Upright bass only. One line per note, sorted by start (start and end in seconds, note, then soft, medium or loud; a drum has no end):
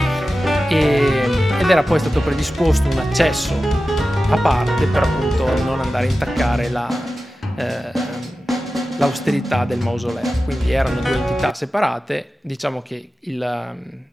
0.01 0.27 E2 medium
0.28 0.53 F#2 medium
0.54 0.80 G2 loud
0.81 1.06 B2 medium
1.07 1.33 A2 medium
1.33 1.59 G2 medium
1.60 1.86 E2 medium
1.87 2.12 A2 loud
2.12 2.38 F#2 medium
2.39 2.65 D#2 medium
2.65 2.91 C#2 medium
2.92 3.18 B1 loud
3.18 3.34 A#1 medium
3.35 muted upright bass stroke soft
3.45 3.70 C#2 medium
3.71 3.97 D#2 loud
3.97 4.24 G2 loud
4.24 4.50 G#2 medium
4.51 4.77 A#2 loud
4.78 5.03 F#2 loud
5.04 5.30 D#2 loud
5.30 5.56 D2 medium
5.57 5.83 F2 medium
5.83 6.09 G2 medium
6.10 6.25 D2 loud
6.27 muted upright bass stroke soft
6.37 6.52 C2 medium
10.60 10.86 B1 medium
10.86 11.12 C#2 medium
11.13 11.39 A#1 medium
11.40 11.50 B1 medium